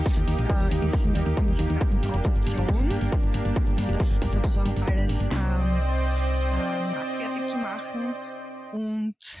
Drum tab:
HH |xxoxxxoxxxoxxxox|xxoxxxoxxxoxxxox|xxoxxxoxxxooxxox|----------------|
CP |----------------|----------------|----------------|x---------------|
SD |----------------|----------------|----------------|o---------------|
BD |o---o---o---o---|o---o---o---o---|o---o-o-o---o---|----------------|

HH |----------------|
CP |----------------|
SD |----------------|
BD |----------------|